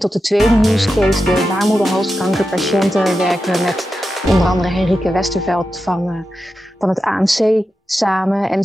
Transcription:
0.40 fm bass G1, analog synth pad G3 D4 F4 A#4, ambient pad F4, synth stab F4 A4 A#4 D5, snare, closed hi-hat, riser
0.64 fm bass G2, snare, closed hi-hat, open hi-hat
0.84 ambient pad G5, closed hi-hat
0.88 wobble bass G1, snare
1.02 synth stab F4 A4 A#4 D5
1.12 closed hi-hat, open hi-hat
1.26 wobble bass F1, synth stab F4 A4 A#4 D5
1.36 analog synth pad C4 A4, synth stab F4 G4 A4 C5, snare, closed hi-hat
1.50 closed hi-hat
1.61 closed hi-hat, open hi-hat
1.74 closed hi-hat
1.81 ambient pad A4
1.85 snare, closed hi-hat
1.98 snare
2.08 snare, closed hi-hat, open hi-hat
2.23 snare
2.33 analog synth pad G3 A3 D4, ambient pad D4, synth stab D4 G4 A4 D5, kick, snare, closed hi-hat
2.47 snare
2.58 fm bass D2, snare, closed hi-hat, open hi-hat
2.82 wobble bass G2, kick, snare, closed hi-hat
2.96 synth stab D4 G4 A4 D5
3.06 snare, closed hi-hat, open hi-hat
3.20 synth stab D4 G4 A4 D5
3.30 analog synth pad C4 D#4 A#4, ambient pad D#4, kick, snare, closed hi-hat
3.44 fm bass C2, snare
3.53 ambient pad A#5, snare, closed hi-hat, open hi-hat
3.68 wobble bass D#2, snare
3.78 kick, snare, closed hi-hat
3.92 snare, closed hi-hat
4.03 fm bass C2, snare, closed hi-hat, open hi-hat
4.16 snare
4.27 fm bass G1, analog synth pad G3 D4 F4 A#4, ambient pad F4, synth stab F4 A4 A#4 D5, snare, floor tom, impact
4.35 ambient pad A#4
4.43 ambient pad G5

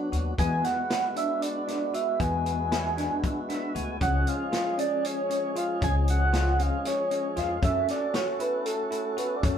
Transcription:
Already playing: tonewheel organ F#3 B3 D4 F#4, analog synth lead F#5
0.12 upright bass D#2, tine electric piano F#4, closed hi-hat
0.38 upright bass E2, tonewheel organ G#3 B3 E4 F#4, tine electric piano B3, analog synth lead G#5, kick, closed hi-hat
0.64 analog synth lead F#5, snare, closed hi-hat
0.90 tine electric piano E4, snare, closed hi-hat
1.16 tine electric piano D4, analog synth lead E5, closed hi-hat
1.42 analog synth lead D5, closed hi-hat
1.68 tine electric piano D4, snare, closed hi-hat
1.94 tine electric piano F#4, analog synth lead E5, closed hi-hat
2.20 upright bass E2, tine electric piano B3, analog synth lead G#5, kick, closed hi-hat
2.46 closed hi-hat
2.72 tine electric piano E4, snare, closed hi-hat
2.98 tine electric piano D4, snare, closed hi-hat
3.24 kick, closed hi-hat
3.49 tine electric piano D4, tonewheel organ E5, snare, closed hi-hat
3.75 upright bass D2, tine electric piano F#4, tonewheel organ G#5, closed hi-hat
4.01 upright bass C#2, tonewheel organ F3 G#3 C#4 G#4, tine electric piano C#4, analog synth lead F#5, kick, closed hi-hat
4.27 analog synth lead F5, closed hi-hat
4.52 tine electric piano F4, snare, closed hi-hat
4.78 tine electric piano C#4, analog synth lead D5, closed hi-hat
5.04 analog synth lead C#5, closed hi-hat
5.30 tine electric piano C#4, closed hi-hat
5.56 tine electric piano F4, analog synth lead F5, closed hi-hat
5.81 upright bass C#2, tine electric piano C#4, analog synth lead G#5, kick, closed hi-hat
6.08 analog synth lead F#5, closed hi-hat
6.33 tine electric piano F4, snare, closed hi-hat
6.59 tine electric piano C#4, analog synth lead F5, closed hi-hat
6.85 analog synth lead C#5, snare, closed hi-hat
7.11 tine electric piano C#4, closed hi-hat
7.36 upright bass F2, tine electric piano F4, analog synth lead F5, snare, closed hi-hat
7.62 upright bass F#2, tonewheel organ A3 C#4 F#4 A4, tine electric piano C#4, analog synth lead E5, kick, closed hi-hat
7.88 analog synth lead D5, snare, closed hi-hat
8.14 tine electric piano F#4, analog synth lead C#5, snare, closed hi-hat
8.40 tine electric piano E4, analog synth lead B4, closed hi-hat
8.66 analog synth lead A4, closed hi-hat
8.91 tine electric piano E4, closed hi-hat
9.17 tine electric piano F#4, analog synth lead B4, closed hi-hat
9.36 analog synth lead D5
9.43 upright bass F#2, tine electric piano C#4, analog synth lead C#5, kick, closed hi-hat

